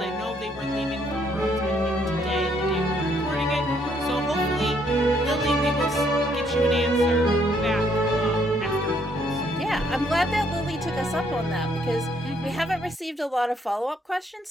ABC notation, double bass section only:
X:1
M:4/4
L:1/8
Q:1/4=112
K:D
V:1 name="Double bass section" clef=bass
C,,8 | D,,8 | [K:A] D,,2 D,,2 D,,2 D,,2 | E,,2 E,,2 A,,,2 A,,,2 |
=G,,,4 F,,,4 | E,,,6- E,,, z |]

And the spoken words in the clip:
I know they were leaving for Worlds, I think today, the day we're recording it. So hopefully, Lily, we will get you an answer back um, after Worlds. Yeah, I'm glad that Lily took us up on that because mm-hmm. we haven't received a lot of follow up questions.